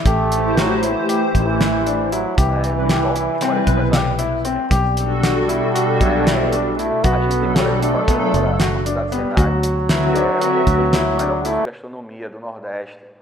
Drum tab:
HH |xxxxxxxxx|xxxxxxxxx|xxxxxxxxx|xxxxxxxxx|
SD |--o---o--|--o-o-o--|--o---o--|--o---o--|
BD |o----o---|o----o---|o----o---|o---o----|

HH |xxxxxxxxx|
SD |--o---o--|
BD |o----o---|